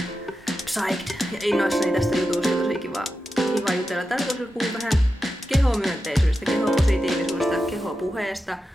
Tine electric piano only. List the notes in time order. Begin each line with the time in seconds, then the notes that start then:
1.52 D4 E4 F4 C5
1.72 D4 E4 F4 C5
2.45 C4 G4 A4 C5
3.38 C4 G4 A4 B4
6.48 C#4 E4 A#4 C5
6.67 C#4 E4 A#4 C5
7.40 E4 F4 A4 D5